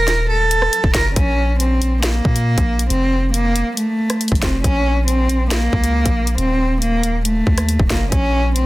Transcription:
0.00 0.69 D#1 loud
0.00 0.27 A#4 loud
0.08 snare medium
0.08 closed hi-hat medium
0.30 0.91 A4 medium
0.51 closed hi-hat medium
0.62 cross-stick medium
0.73 closed hi-hat medium
0.84 0.94 D#1 loud
0.84 kick loud
0.94 1.15 F#1 loud
0.94 1.12 A#4 medium
0.94 kick medium
0.94 snare loud
0.94 closed hi-hat medium
1.16 2.21 A#1 loud
1.16 1.57 C#4 medium
1.16 kick loud
1.16 closed hi-hat medium
1.60 2.01 C4 medium
1.60 closed hi-hat medium
1.82 closed hi-hat medium
2.03 2.86 A#3 medium
2.03 snare loud
2.03 closed hi-hat medium
2.25 2.56 A#2 loud
2.25 kick medium
2.36 closed hi-hat medium
2.58 2.89 A#1 loud
2.58 kick loud
2.58 closed hi-hat medium
2.79 closed hi-hat medium
2.90 3.63 F1 loud
2.90 3.31 C4 medium
2.90 closed hi-hat medium
3.34 3.75 A#3 medium
3.34 closed hi-hat medium
3.56 closed hi-hat medium
3.77 4.39 A3 medium
3.77 closed hi-hat medium
4.10 cross-stick medium
4.10 closed hi-hat medium
4.21 closed hi-hat medium
4.28 4.42 A1 loud
4.28 kick medium
4.28 closed hi-hat medium
4.35 closed hi-hat soft
4.42 4.63 F1 loud
4.42 4.60 C4 medium
4.42 kick medium
4.42 snare loud
4.42 closed hi-hat medium
4.64 5.69 A#1 loud
4.64 5.05 C#4 loud
4.64 kick loud
4.64 closed hi-hat medium
5.07 5.48 C4 medium
5.07 closed hi-hat medium
5.29 closed hi-hat medium
5.51 6.34 A#3 loud
5.51 snare loud
5.51 closed hi-hat medium
5.73 6.04 C#2 loud
5.73 kick medium
5.84 closed hi-hat medium
6.06 6.37 A#1 loud
6.06 kick loud
6.06 closed hi-hat medium
6.27 closed hi-hat medium
6.38 7.43 D#1 loud
6.38 6.79 C4 loud
6.38 closed hi-hat medium
6.82 7.23 A#3 medium
6.82 closed hi-hat medium
7.03 closed hi-hat medium
7.25 7.87 A3 medium
7.25 closed hi-hat medium
7.47 7.78 D#2 loud
7.47 kick medium
7.58 cross-stick medium
7.58 closed hi-hat medium
7.69 closed hi-hat medium
7.79 7.90 D#1 loud
7.79 kick loud
7.90 8.11 F#1 loud
7.90 8.08 A#3 medium
7.90 kick medium
7.90 snare loud
7.90 closed hi-hat medium
8.12 8.66 A#1 loud
8.12 8.53 C#4 medium
8.12 kick loud
8.12 closed hi-hat medium
8.56 8.66 C4 medium
8.56 closed hi-hat medium

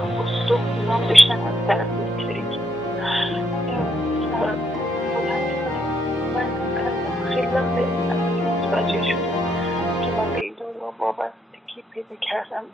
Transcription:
0.00 3.72 A#1 medium
0.00 1.87 A#2 medium
0.00 3.80 A#2 medium
0.00 3.72 A#2 medium
0.00 0.26 F3 soft
0.00 0.48 F3 medium
0.00 1.87 C#4 medium
0.00 1.45 F4 medium
0.00 1.87 F4 medium
0.00 1.46 F4 medium
0.00 1.44 C#5 medium
0.00 0.73 F5 medium
0.00 1.39 F5 medium
0.05 0.51 A#4 medium
0.27 2.14 F3 soft
0.49 0.93 F3 soft
0.49 0.96 G#3 medium
0.49 3.80 C#4 soft
0.49 0.93 F4 soft
0.49 0.98 G#4 medium
0.75 1.21 F5 medium
0.97 1.91 G3 medium
0.97 1.40 C#4 soft
0.97 1.40 F4 soft
0.97 1.44 A#4 medium
0.97 3.81 A#5 medium
1.23 2.60 F5 medium
1.43 1.87 F3 medium
1.43 1.92 D#4 medium
1.43 1.87 F4 medium
1.43 3.28 F4 medium
1.43 1.91 C5 medium
1.43 1.87 D#5 medium
1.70 2.37 C#5 soft
1.89 2.36 F3 medium
1.89 2.65 A#3 medium
1.89 5.83 A#3 medium
1.89 3.73 C#4 medium
1.89 4.70 F4 medium
1.89 3.37 F4 medium
1.89 2.38 A#4 medium
1.89 3.32 C#5 medium
1.89 3.47 F5 medium
2.15 6.05 F3 medium
2.37 5.63 F3 medium
2.37 2.79 F3 soft
2.37 2.80 F4 medium
2.37 2.84 G#4 medium
2.37 3.52 C#5 soft
2.61 3.06 F5 medium
2.82 3.26 C#4 soft
2.82 3.26 F4 soft
2.82 3.29 G4 medium
2.82 3.80 C#6 medium
3.07 4.48 F5 medium
3.29 3.72 F3 soft
3.29 7.19 F4 medium
3.29 3.62 F4 medium
3.29 3.73 F4 medium
3.53 3.78 G#4 medium
3.53 3.80 C#5 soft
3.53 3.77 F5 medium
3.53 3.74 G#5 medium
3.75 7.47 D#2 medium
3.75 5.63 D#2 medium
3.75 7.48 D#2 medium
3.75 5.17 D#3 medium
3.75 7.55 D#3 medium
3.75 4.75 C4 medium
3.75 4.24 D#4 medium
3.75 4.46 G4 medium
3.75 4.73 D#5 medium
3.75 4.70 G5 medium
4.24 4.71 G3 soft
4.24 4.71 F4 soft
4.24 4.74 G4 medium
4.24 5.43 A#4 medium
4.49 4.96 F5 medium
4.73 5.17 A#3 soft
4.73 5.22 A#3 medium
4.73 5.67 F4 medium
4.73 5.17 F4 medium
4.73 5.66 G4 medium
4.73 5.70 C5 loud
4.73 5.68 G#5 medium
4.73 6.58 A#5 medium
4.73 5.63 C6 medium
4.98 6.35 F5 medium
5.22 5.64 G3 medium
5.22 5.68 C#4 medium
5.22 5.64 F4 medium
5.44 6.13 A#4 medium
5.65 6.42 A#2 medium
5.65 6.14 G3 medium
5.65 7.55 D#4 medium
5.65 6.61 D#4 medium
5.65 6.59 G4 medium
5.65 6.58 G4 medium
5.65 7.08 A#4 medium
5.65 7.07 G5 medium
5.65 7.02 A#5 medium
6.12 7.48 F3 medium
6.12 6.57 G3 soft
6.12 6.57 F4 medium
6.12 7.28 A#4 medium
6.36 6.82 F5 medium
6.60 7.06 A#3 medium
6.60 7.03 A#3 soft
6.60 7.49 F4 medium
6.60 7.03 F4 soft
6.60 7.49 G4 medium
6.60 7.54 A#5 medium
6.83 8.17 F5 medium
7.06 7.48 F3 soft
7.06 7.52 C4 medium
7.06 7.48 F4 medium
7.06 7.51 G#4 medium
7.06 7.51 F5 medium
7.06 7.48 G#5 medium
7.29 7.55 A#4 medium
7.50 10.41 F1 medium
7.50 10.41 F2 medium
7.50 9.31 F2 medium
7.50 9.30 F2 medium
7.50 8.39 A#3 medium
7.50 8.40 C#4 medium
7.50 10.41 F4 medium
7.50 8.18 G4 loud
7.50 10.26 A#4 medium
7.50 8.14 G5 medium
7.74 9.56 F3 medium
7.97 8.38 F3 soft
7.97 8.38 F4 medium
7.97 10.41 G#4 medium
8.17 8.42 G#4 medium
8.17 8.64 F5 medium
8.17 8.41 F5 medium
8.17 8.39 G#5 medium
8.40 9.33 G#3 medium
8.40 8.83 C#4 medium
8.40 9.31 C#4 medium
8.40 8.64 F4 medium
8.40 8.83 F4 medium
8.40 8.64 C#5 medium
8.40 8.62 F5 loud
8.40 10.25 C#6 medium
8.63 8.88 G4 medium
8.63 8.86 D#5 medium
8.63 10.02 F5 medium
8.63 8.85 G5 medium
8.86 9.30 F3 medium
8.86 9.34 F4 medium
8.86 10.41 F4 medium
8.86 9.30 F4 medium
8.86 9.33 C#5 medium
8.86 9.29 F5 medium
9.32 10.41 F2 medium
9.32 10.41 F3 medium
9.32 10.24 D#4 medium
9.32 9.57 G4 medium
9.32 9.56 D#5 medium
9.32 9.54 G5 medium
9.55 10.41 F3 medium
9.55 9.81 A#4 medium
9.55 9.79 G5 medium
9.55 9.78 A#5 medium
9.78 10.22 F3 medium
9.78 10.22 F4 medium
9.78 10.41 G#4 medium
9.78 10.41 F5 medium
9.78 10.41 G#5 medium
10.03 10.41 F5 medium
10.24 10.41 C#4 medium
10.24 10.41 F4 medium
10.24 10.41 G#4 medium
10.24 10.41 C#6 medium

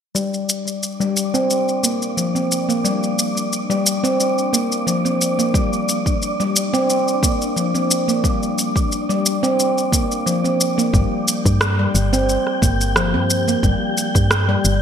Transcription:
0.15 0.81 G3 medium
0.15 10.95 D4 medium
0.15 10.95 D5 medium
0.15 shaker soft
0.34 shaker soft
0.49 shaker medium
0.67 shaker soft
0.83 shaker soft
1.00 1.15 G3 medium
1.00 shaker soft
1.17 shaker medium
1.34 1.49 C4 medium
1.34 shaker soft
1.50 shaker soft
1.69 shaker soft
1.83 2.01 A#3 medium
1.83 shaker medium
2.02 shaker soft
2.17 2.34 F3 medium
2.17 shaker soft
2.35 2.67 C4 medium
2.35 shaker soft
2.52 shaker medium
2.69 2.83 A#3 medium
2.69 shaker soft
2.84 3.50 G3 medium
2.84 shaker soft
3.03 shaker soft
3.19 shaker medium
3.37 shaker soft
3.53 shaker soft
3.70 3.85 G3 medium
3.70 shaker soft
3.86 shaker medium
4.04 4.19 C4 medium
4.04 shaker soft
4.20 shaker soft
4.38 shaker soft
4.53 4.70 A#3 medium
4.53 shaker medium
4.72 shaker soft
4.87 5.04 F3 medium
4.87 shaker soft
5.05 5.37 C4 medium
5.05 shaker soft
5.21 shaker medium
5.39 5.53 A#3 medium
5.39 shaker soft
5.54 6.20 G3 medium
5.54 kick loud
5.54 shaker soft
5.73 shaker soft
5.89 shaker medium
6.06 kick loud
6.06 shaker soft
6.22 shaker soft
6.40 6.55 G3 medium
6.40 shaker soft
6.56 shaker medium
6.74 6.88 C4 loud
6.74 shaker soft
6.90 shaker soft
7.08 shaker soft
7.23 7.40 A#3 medium
7.23 kick loud
7.23 shaker medium
7.42 shaker soft
7.56 7.74 F3 medium
7.56 shaker soft
7.74 8.06 C4 medium
7.74 shaker soft
7.91 shaker medium
8.08 8.22 A#3 medium
8.08 shaker soft
8.24 8.90 G3 medium
8.24 kick loud
8.24 shaker soft
8.43 shaker soft
8.58 shaker medium
8.76 kick loud
8.76 shaker soft
8.92 shaker soft
9.09 9.24 G3 medium
9.09 shaker soft
9.26 shaker medium
9.43 9.58 C4 medium
9.43 shaker soft
9.60 shaker soft
9.78 shaker soft
9.92 10.10 A#3 medium
9.92 kick loud
9.92 shaker medium
10.12 shaker soft
10.26 10.43 F3 medium
10.26 shaker soft
10.44 10.76 C4 medium
10.44 shaker soft
10.61 shaker medium
10.78 10.92 A#3 medium
10.78 shaker soft
10.93 11.06 G1 medium
10.93 11.59 G3 medium
10.93 14.82 G4 medium
10.93 14.82 G5 medium
10.93 kick loud
10.93 shaker soft
11.28 shaker medium
11.45 11.87 G2 medium
11.45 kick medium
11.45 shaker soft
11.61 cross-stick loud
11.61 shaker soft
11.79 11.94 G3 medium
11.95 12.38 G1 medium
11.95 shaker medium
12.13 12.28 C4 medium
12.13 shaker soft
12.29 shaker soft
12.47 cross-stick soft
12.62 13.16 G1 medium
12.62 12.79 A#3 medium
12.62 kick loud
12.62 shaker medium
12.81 shaker soft
12.96 13.13 F3 medium
12.96 cross-stick medium
12.96 shaker soft
13.14 13.56 G2 medium
13.14 13.46 C4 medium
13.30 shaker medium
13.48 13.62 A#3 medium
13.48 shaker soft
13.63 13.76 G1 medium
13.63 14.29 G3 medium
13.63 kick loud
13.63 shaker soft
13.97 shaker medium
14.15 14.57 G2 medium
14.15 kick loud
14.15 shaker soft
14.31 cross-stick loud
14.31 shaker soft
14.49 14.64 G3 medium
14.65 14.82 G1 medium
14.65 shaker medium

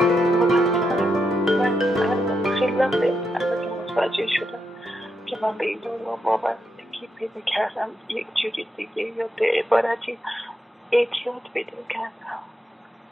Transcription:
0.00 1.03 F3 medium
0.00 0.41 F4 medium
0.00 0.46 F4 medium
0.00 0.17 A4 medium
0.00 0.15 C5 medium
0.00 0.87 D5 medium
0.00 0.60 F5 medium
0.09 1.30 B4 medium
0.17 0.33 A4 medium
0.25 0.49 G4 medium
0.33 0.57 A4 medium
0.41 0.49 F4 medium
0.49 0.73 F4 medium
0.49 0.84 F4 medium
0.49 0.65 G4 medium
0.57 1.89 A4 medium
0.66 1.95 G4 medium
0.74 1.70 F4 medium
0.82 2.38 E4 medium
0.90 2.58 D4 medium
0.98 1.94 G2 medium
1.15 2.25 D5 medium
1.31 2.54 B4 medium
1.47 2.43 G3 medium
1.47 1.80 A4 medium
1.64 2.67 E5 medium
1.81 1.96 B4 medium
1.95 2.97 G2 medium
1.95 3.37 G4 medium
1.95 2.41 A4 medium
2.27 3.24 A4 medium
2.44 2.97 G3 medium
2.44 2.90 G4 medium
2.92 3.88 F3 medium
2.92 3.42 A4 loud
3.25 4.56 A4 medium
3.40 3.88 F4 medium
3.40 4.33 C5 medium
3.56 4.67 D5 medium
3.89 4.91 F3 medium
3.89 4.37 F4 medium
4.21 5.63 G4 medium
4.38 5.56 F4 medium
4.86 5.82 G2 medium
5.02 6.13 D5 medium
5.18 6.41 B4 medium
5.34 6.30 G3 medium
5.34 5.85 A4 loud
5.50 6.53 E5 medium
5.83 6.85 G2 medium
5.83 6.29 G4 medium
6.15 7.11 A4 medium
6.31 6.85 G3 medium
6.31 6.47 B4 loud
6.49 6.61 G4 medium
6.60 6.64 A4 medium
6.65 6.79 G4 medium
6.80 7.76 F3 medium
6.80 8.38 C4 medium
6.96 8.14 C5 medium
7.12 8.43 A4 medium
7.28 7.77 F4 medium
7.44 8.55 D5 medium
7.77 8.79 F3 medium
7.77 8.25 F4 medium
8.10 9.51 G4 medium
8.26 9.77 F4 medium

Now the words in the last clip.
متاسفانه من خیلی وقت که متوجه شدم که من به این دارو وابستگی پیدا کردم. یک جوری دیگه یا به عبارتی اعتیاد پیدا کردم.